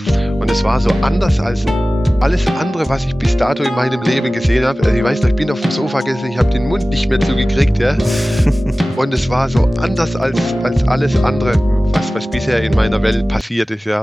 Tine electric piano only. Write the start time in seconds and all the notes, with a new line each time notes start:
Already playing: G#2 G#3 D#4
0.07 G3 G4 A#4 D5
0.12 F5
0.85 G3 G4 A4 D5
0.90 F5
0.95 A#4
1.64 A3 F4 G4 C5
1.68 D5 D#5
3.23 A#3 F4 G#4 C5
3.28 D5
4.02 A#3 F4 G#4 C5
4.06 D5
4.81 G3 F4 G4 C5
4.86 G#3 D#5
5.62 F5
5.86 G#5
6.02 A#5
6.39 G3 G4 A#4 D5
6.44 F5
7.18 G3 G4 A#4 D5
7.23 F5
7.96 A3 F4 G4 C5 D5
8.01 D#5
9.55 A#3 F4 G#4 C5
9.59 D5
10.34 A#3 F4 G#4 C5
10.38 E5
10.45 F5
11.12 G#3 F4 G4 C5
11.17 D#5
11.54 A#5
11.94 G5
12.33 D5
12.70 G3 G4 A#4 D5
12.75 F5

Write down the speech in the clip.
Und es war so anders als alles andere, was ich bis dato in meinem Leben gesehen habe, also ich weiß noch, ich bin auf dem Sofa gesessen, ich habe den Mund nicht mehr zugekriegt, ja. und es war so anders als, als alles andere, was, was bisher in meiner Welt passiert ist, ja.